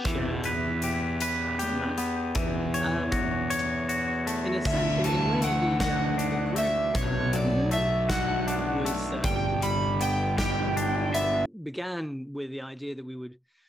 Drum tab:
CC |------|------|x-----|------|
HH |xxxxxx|xxxxxx|-xxxxx|xxxxxx|
SD |------|------|---o--|---o--|
BD |o-----|o-o---|o--o--|o--o--|

CC |------|
HH |xxxxxx|
SD |---o--|
BD |o--o--|